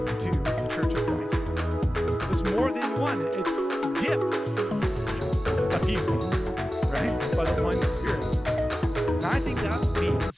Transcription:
Already playing: analog synth bass B1, analog polysynth D#4 F#4 A4 B4, analog synth pad A4 F#5 B5 D#6
0.08 clap, mid tom, open hi-hat
0.21 analog synth bass F#1, closed hi-hat
0.33 kick, closed hi-hat
0.46 synth pluck D#5, clap, closed hi-hat, mid tom
0.58 analog synth bass B1, analog polysynth D#4 F#4 A4 D#5, synth pluck D#5, open hi-hat
0.71 clap
0.83 analog polysynth D#4 E4 G#4 B4, synth pluck E4, analog synth pad B4 G#5 D#6 E6, kick, closed hi-hat
0.96 synth pluck G#4, clap, closed hi-hat, mid tom
1.08 analog synth bass E2, synth pluck D#4, open hi-hat
1.33 synth pluck E4, kick, clap, closed hi-hat
1.46 analog synth bass E2, closed hi-hat
1.58 clap, open hi-hat
1.71 closed hi-hat
1.83 analog synth bass E2, kick, closed hi-hat, mid tom
1.96 synth pluck G#4, clap, closed hi-hat
2.08 synth pluck G#4, mid tom, open hi-hat
2.21 analog synth bass E1, clap, closed hi-hat
2.33 synth pluck E4, kick, closed hi-hat
2.46 synth pluck G#4, clap, closed hi-hat
2.58 analog synth bass E2, analog polysynth D#4 E4 G#4 D#5, synth pluck D#4, open hi-hat
2.83 analog polysynth C#4 E4 G#4 B4, synth pluck C#4, analog synth pad C#6, clap, closed hi-hat
2.96 closed hi-hat, mid tom
3.08 clap, open hi-hat
3.33 closed hi-hat
3.46 synth pluck E4, clap, closed hi-hat
3.58 synth pluck F#4, open hi-hat
3.71 clap, closed hi-hat
3.83 synth pluck C#4, closed hi-hat
3.96 synth pluck E4, clap, closed hi-hat
4.08 synth pluck G#4, mid tom, open hi-hat
4.21 analog polysynth C#4 E4 G#4 B4, synth pluck F#4, closed hi-hat
4.33 synth pluck G#4, clap, closed hi-hat
4.46 closed hi-hat, mid tom
4.58 synth pluck G#4, clap, open hi-hat, high tom
4.71 synth pluck G#3, closed hi-hat, mid tom
4.83 analog polysynth E4 F#4 A4 C#5, synth pluck F#4, analog synth pad A4 F#5, kick, clap, closed hi-hat, tambourine, djembe slap
4.96 closed hi-hat, mid tom, tambourine, djembe tone
5.08 analog synth bass F#1, clap, open hi-hat
5.21 tambourine, high conga, djembe tone
5.33 kick, closed hi-hat, tambourine
5.46 analog synth bass F#1, synth pluck A4, clap, closed hi-hat, tambourine, low conga, djembe bass
5.58 synth pluck B4, open hi-hat, high conga, djembe tone
5.71 clap, closed hi-hat, tambourine, low conga
5.83 analog synth bass F#1, synth pluck F#4, kick, closed hi-hat, mid tom, tambourine, high conga, djembe tone, djembe bass
5.96 synth pluck A4, clap, closed hi-hat, tambourine
6.08 synth pluck E4, mid tom, open hi-hat, high conga, djembe tone, low conga
6.21 analog synth bass F#2, closed hi-hat, tambourine
6.32 synth pluck F#4, kick, clap, closed hi-hat, tambourine
6.46 closed hi-hat, tambourine, djembe slap, djembe tone
6.58 analog synth bass F#1, analog polysynth E4 F#4 A4 E5, clap, open hi-hat
6.72 tambourine, djembe tone
6.82 analog polysynth D#4 F#4 A4 B4, analog synth pad B5 D#6, kick, closed hi-hat, tambourine, djembe slap
6.96 synth pluck D#5, clap, closed hi-hat, mid tom, tambourine, djembe tone
7.08 analog synth bass B1, synth pluck D#5, open hi-hat
7.21 clap, tambourine, high conga
7.33 synth pluck B4, kick, closed hi-hat, tambourine, djembe tone
7.46 analog synth bass B1, synth pluck D#5, clap, closed hi-hat, tambourine, djembe bass, low conga
7.57 synth pluck A4, open hi-hat, high conga, djembe tone
7.71 closed hi-hat, tambourine, low conga
7.83 analog synth bass B1, synth pluck B4, kick, clap, closed hi-hat, tambourine, djembe tone
7.96 closed hi-hat, tambourine
8.07 clap, mid tom, open hi-hat, high conga
8.21 analog synth bass F#1, closed hi-hat, tambourine, djembe tone, high conga
8.32 kick, closed hi-hat, tambourine
8.46 synth pluck D#5, clap, closed hi-hat, mid tom, tambourine, djembe tone, high conga
8.58 analog synth bass B1, analog polysynth D#4 F#4 A4 D#5, synth pluck D#5, open hi-hat
8.71 clap, tambourine, djembe tone
8.83 analog polysynth D#4 E4 G#4 B4, synth pluck E4, analog synth pad B4 G#5 D#6 E6, kick, closed hi-hat, tambourine, djembe slap
8.96 synth pluck G#4, clap, closed hi-hat, mid tom, tambourine
9.08 analog synth bass E2, synth pluck D#4, open hi-hat, djembe tone
9.21 tambourine, high conga
9.33 synth pluck E4, kick, clap, closed hi-hat, tambourine, djembe tone
9.46 analog synth bass E2, closed hi-hat, tambourine, djembe bass, low conga
9.58 clap, open hi-hat, high conga, djembe tone
9.70 closed hi-hat, tambourine, low conga
9.82 analog synth bass E2, kick, closed hi-hat, mid tom, tambourine, high conga, djembe bass
9.96 synth pluck G#4, clap, closed hi-hat, tambourine, djembe tone
10.07 synth pluck G#4, mid tom, open hi-hat, high conga, low conga
10.21 analog synth bass E1, clap, closed hi-hat, tambourine, djembe tone

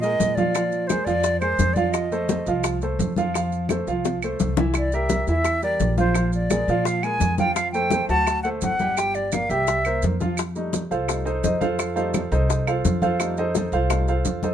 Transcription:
Already playing: upright bass A#2
0.00 grand piano G#3 G#4 A#4, flute D#5, high bongo, high conga, maracas
0.20 upright bass A#2, high bongo, low bongo, high conga, maracas
0.35 grand piano F3 F4 F5, flute D5, high bongo, high conga, maracas
0.55 grand piano F3 F4 F5, high bongo, high conga, claves, maracas
0.72 high conga, maracas
0.87 grand piano G#3 G#4 A#4, flute C5, high bongo, high conga, claves, maracas
1.05 upright bass F2, grand piano F3 F4 F5, flute D5, high bongo, high conga, maracas
1.24 high bongo, high conga, maracas
1.40 grand piano G#3 G#4 A#4, flute C5, high bongo, high conga, claves, maracas
1.59 upright bass F2, high bongo, low bongo, high conga, maracas
1.74 grand piano F3 F4 F5, flute D5, high bongo, high conga, maracas
1.92 flute D#5, high bongo, high conga, claves, maracas
2.11 grand piano A3 A4 C5, high conga, maracas
2.29 grand piano A3 A4 C5, high bongo, high conga, maracas
2.46 upright bass C2, grand piano F3 F4 F5, high bongo, high conga, maracas
2.64 high bongo, high conga, claves, maracas
2.81 grand piano A3 A4 C5, high bongo, high conga, maracas
2.99 upright bass F2, high bongo, low bongo, high conga, maracas
3.16 grand piano F3 F4 F5, high bongo, high conga, maracas
3.34 grand piano F3 F4 F5, high bongo, high conga, claves, maracas
3.52 high conga, maracas
3.69 grand piano A3 A4 C5, high bongo, high conga, claves, maracas
3.87 upright bass C2, grand piano F3 F4 F5, high bongo, high conga, maracas
4.05 high bongo, high conga, maracas
4.22 grand piano A3 A4 C5, high conga, claves, maracas
4.40 upright bass C2, low bongo, high conga, maracas
4.57 grand piano E3 E4 E5, low bongo, high conga, maracas
4.74 high bongo, high conga, claves, maracas
4.78 flute D5
4.92 grand piano G3 G4 A#4, flute E5, high conga, maracas
5.09 grand piano G3 G4 A#4, high bongo, high conga, maracas
5.27 upright bass E2, grand piano E3 E4 E5, flute E5, high bongo, high conga, maracas
5.45 high bongo, high conga, claves, maracas
5.62 grand piano G3 G4 A#4, flute D5, high bongo, high conga, maracas
5.80 upright bass A#1, high bongo, low bongo, high conga, maracas
5.98 grand piano F3 F4 F5, flute C5, high bongo, high conga, maracas
6.15 grand piano F3 F4 F5, high bongo, high conga, claves, maracas
6.33 flute D5, high conga, maracas
6.50 grand piano G#3 G#4 A#4, high bongo, high conga, claves, maracas
6.68 upright bass A#2, grand piano F3 F4 F5, high bongo, high conga, maracas
6.85 flute F5, high bongo, high conga, maracas
7.03 grand piano G#3 G#4 A#4, flute G#5, high bongo, high conga, claves, maracas
7.20 upright bass F2, high bongo, low bongo, high conga, maracas
7.38 grand piano F3 F4 F5, flute G5, high bongo, high conga, maracas
7.55 flute F5, high bongo, high conga, claves, maracas
7.72 grand piano A3 A4 C5, flute G5, high conga, maracas
7.90 grand piano A3 A4 C5, high bongo, high conga, maracas
8.09 upright bass D2, grand piano F#3 F#4 F#5, flute A5, high bongo, high conga, maracas
8.27 high bongo, high conga, claves, maracas
8.43 grand piano A3 A4 C5, flute F#5, high bongo, high conga, maracas
8.61 upright bass G1, flute F#5, high bongo, low bongo, high conga, maracas
8.79 grand piano G3 G4 G5, high bongo, high conga, maracas
8.97 grand piano G3 G4 G5, flute G5, high bongo, high conga, claves, maracas
9.15 flute D5, high conga, maracas
9.32 grand piano A#3 A#4 D5, flute F5, high bongo, high conga, claves, maracas
9.50 upright bass C2, grand piano G3 G4 G5, flute E5, high bongo, high conga, maracas
9.67 high bongo, high conga, maracas
9.85 grand piano A#3 A#4 C5, high bongo, high conga, claves, maracas
10.02 upright bass F2, high bongo, low bongo, high conga, maracas
10.20 grand piano F3 F4 F5, high bongo, high conga, maracas
10.37 high bongo, high conga, claves, maracas
10.55 grand piano G3 A3 D#4, high conga, maracas
10.73 high bongo, high conga, maracas
10.91 upright bass C2, grand piano F4 A4 C5 F5, high bongo, high conga, maracas
11.08 grand piano G3 A3 D#4, high bongo, high conga, claves, maracas
11.25 grand piano D#4 A4 C5 D#5, high bongo, high conga, maracas
11.44 upright bass F2, grand piano D#4 A4 C5 D#5, high bongo, low bongo, high conga, maracas
11.61 grand piano F4 A4 C5 F5, high bongo, high conga, maracas
11.79 high bongo, high conga, claves, maracas
11.95 grand piano G3 A3 D#4 F4 A4 C5 F5, high conga, maracas
12.14 high bongo, high conga, claves, maracas
12.32 upright bass C2, grand piano D#4 A4 C5 D#5, high bongo, high conga, maracas
12.49 grand piano D#4 A4 C5 D#5, high bongo, high conga, maracas
12.67 grand piano F4 A4 C5 F5, high bongo, high conga, claves, maracas
12.85 upright bass F2, high bongo, low bongo, high conga, maracas
13.02 grand piano F4 A4 C5 F5, high bongo, high conga, maracas
13.20 grand piano G3 A3 D#4, high bongo, high conga, claves, maracas
13.37 grand piano D#4 A4 C5 D#5, high conga, maracas
13.55 grand piano D#4 A4 C5 D#5, high bongo, high conga, maracas
13.72 upright bass C2, grand piano F4 A4 C5 F5, high bongo, high conga, maracas
13.90 grand piano G3 A3 D#4, high bongo, high conga, claves, maracas
14.08 grand piano F4 A4 C5 F5, high bongo, high conga, maracas
14.25 upright bass F2, high bongo, low bongo, high conga, maracas
14.43 grand piano D#4 A4 C5 D#5, high bongo, high conga, maracas

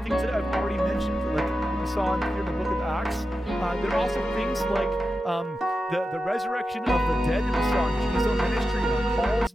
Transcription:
Already playing: string section G#3
0.09 sub bass B1, clean electric guitar G#3 C#4 D#4, string section B3 D#4, hammered dulcimer C#5, darbuka tek
0.14 clean electric guitar F#4
0.53 darbuka tek
0.78 hammered dulcimer C#5, darbuka tek
0.95 darbuka tek
1.38 hammered dulcimer B4, darbuka tek
1.62 darbuka tek
1.80 darbuka tek
2.06 hammered dulcimer B4
2.22 darbuka tek
2.47 darbuka tek
2.64 hammered dulcimer B4, darbuka tek
3.05 darbuka tek
3.32 darbuka tek
3.47 sub bass F#1, string section F#3 F4 G#4 A#4, clean electric guitar G#3 A#3 C#4, darbuka tek
3.51 clean electric guitar F4
3.91 hammered dulcimer C#5, darbuka tek
4.16 darbuka tek
4.33 darbuka tek
4.60 hammered dulcimer A#4
4.76 darbuka tek
5.00 darbuka tek
5.61 hammered dulcimer F#4
6.86 sub bass G#1, string section G#3 B3 F#4 A#5, clean electric guitar B3 D#4 F#4 B4, hammered dulcimer B4, darbuka tek
7.13 darbuka tek
7.53 clean electric guitar B3 D#4 F#4, hammered dulcimer B4, darbuka tek
7.58 clean electric guitar G#4
7.72 darbuka tek
7.97 darbuka tek
8.15 sub bass G#1, hammered dulcimer A#4
8.39 darbuka tek
8.57 darbuka tek
8.82 hammered dulcimer A#4, darbuka tek
9.24 sub bass G#1, darbuka tek
9.41 hammered dulcimer A#4, darbuka tek

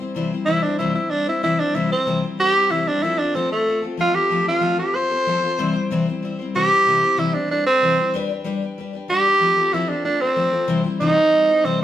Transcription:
0.00 steel-string acoustic guitar G3 C4 E4 C5
0.15 steel-string acoustic guitar C3 E3 G3 C4 E4 C5
0.32 steel-string acoustic guitar G3 C4 E4 C5
0.45 steel-string acoustic guitar C3 E3 G3 C4 E4 C5, tenor saxophone E4
0.63 steel-string acoustic guitar G3 C4 E4 C5, tenor saxophone D4
0.78 steel-string acoustic guitar C3 E3 G3 C4 E4 C5, tenor saxophone E4
0.94 steel-string acoustic guitar G3 C4 E4 C5, tenor saxophone E4
1.10 steel-string acoustic guitar G3 C4 E4 C5, tenor saxophone D4
1.27 steel-string acoustic guitar G3 C4 E4 C5, tenor saxophone E4
1.43 steel-string acoustic guitar C3 E3 G3 C4 E4 C5, tenor saxophone E4
1.59 steel-string acoustic guitar G3 C4 E4 C5, tenor saxophone D4
1.74 steel-string acoustic guitar C3 E3 G3 C4 E4 C5, tenor saxophone E4
1.90 steel-string acoustic guitar G3 C4 E4 C5, tenor saxophone C4
2.06 steel-string acoustic guitar C3 E3 G3 C4 E4 C5
2.22 steel-string acoustic guitar G3 C4 E4 C5
2.38 steel-string acoustic guitar G3 C4 E4 C5, tenor saxophone G4
2.54 steel-string acoustic guitar G3 C4 E4
2.69 steel-string acoustic guitar C3 E3 G3 C4 E4 C5, tenor saxophone E4
2.85 steel-string acoustic guitar G3 C4 E4 C5, tenor saxophone D4
3.03 steel-string acoustic guitar F3 A3 C4 F4 A4, tenor saxophone E4
3.19 steel-string acoustic guitar C4 F4 A4, tenor saxophone D4
3.35 steel-string acoustic guitar F3 A3 C4 F4 A4, tenor saxophone C4
3.51 tenor saxophone A3, steel-string acoustic guitar C4 F4 A4
3.66 steel-string acoustic guitar A3 C4 F4 A4
3.82 steel-string acoustic guitar C4 F4 A4
3.97 steel-string acoustic guitar F3 A3 C4 F4 A4, tenor saxophone F4
4.14 steel-string acoustic guitar C4 F4 A4, tenor saxophone G4
4.30 steel-string acoustic guitar F3 A3 C4 F4 A4
4.45 steel-string acoustic guitar C4 F4 A4, tenor saxophone F4
4.61 steel-string acoustic guitar F3 A3 C4 F4 A4
4.78 steel-string acoustic guitar C4 F4 A4, tenor saxophone G4
4.94 steel-string acoustic guitar A3 C4 F4 A4, tenor saxophone C5
5.11 steel-string acoustic guitar C4 F4 A4
5.27 steel-string acoustic guitar F3 A3 C4 F4 A4
5.41 steel-string acoustic guitar C4 F4 A4
5.58 steel-string acoustic guitar C3 E3 G3 C4 E4 C5
5.73 steel-string acoustic guitar G3 C4 E4 C5
5.91 steel-string acoustic guitar C3 E3 G3 C4 E4 C5
6.08 steel-string acoustic guitar G3 C4 E4 C5
6.22 steel-string acoustic guitar G3 C4 E4 C5
6.39 steel-string acoustic guitar G3 C4 E4 C5
6.55 steel-string acoustic guitar C3 E3 G3 C4 E4 C5, tenor saxophone G4
6.70 steel-string acoustic guitar G3 C4 E4 C5
6.86 steel-string acoustic guitar C3 E3 G3 C4 E4 C5
7.02 steel-string acoustic guitar G3 C4 E4 C5
7.17 steel-string acoustic guitar C3 E3 G3 C4 E4 C5, tenor saxophone E4
7.33 steel-string acoustic guitar G3 C4 E4 C5, tenor saxophone D4
7.48 steel-string acoustic guitar G3 C4 E4 C5, tenor saxophone D4
7.65 tenor saxophone C4, steel-string acoustic guitar C4 E4 C5
7.82 steel-string acoustic guitar C3 E3 G3 C4 E4 C5
7.97 steel-string acoustic guitar G3 E4 C5
8.14 steel-string acoustic guitar G3 D4 G4 B4
8.29 steel-string acoustic guitar D4 G4 B4
8.44 steel-string acoustic guitar G3 D4 G4 B4
8.62 steel-string acoustic guitar D4 G4 B4
8.78 steel-string acoustic guitar G3 D4 G4 B4
8.93 steel-string acoustic guitar D4 G4 B4
9.08 steel-string acoustic guitar G3 D4 G4 B4, tenor saxophone G4
9.24 steel-string acoustic guitar D4 G4 B4
9.40 steel-string acoustic guitar F3 A3 C4 F4 A4
9.56 steel-string acoustic guitar C4 F4 A4
9.73 steel-string acoustic guitar F3 A3 C4 F4 A4, tenor saxophone E4
9.89 steel-string acoustic guitar C4 F4 A4, tenor saxophone D4
10.04 steel-string acoustic guitar A3 C4 F4 A4, tenor saxophone D4
10.21 tenor saxophone C4, steel-string acoustic guitar C4 F4 A4
10.36 steel-string acoustic guitar F3 A3 C4 F4 A4
10.52 steel-string acoustic guitar C4 F4 A4
10.67 steel-string acoustic guitar C3 E3 G3 C4 E4 C5
10.84 steel-string acoustic guitar G3 C4 E4 C5
11.00 steel-string acoustic guitar C3 E3 G3 C4 E4 C5, tenor saxophone D#4
11.17 steel-string acoustic guitar G3 C4 E4 C5
11.32 steel-string acoustic guitar G3 C4 E4 C5
11.47 steel-string acoustic guitar G3 C4 E4 C5
11.64 steel-string acoustic guitar C3 E3 G3 C4 E4 C5, tenor saxophone C4
11.80 steel-string acoustic guitar C5

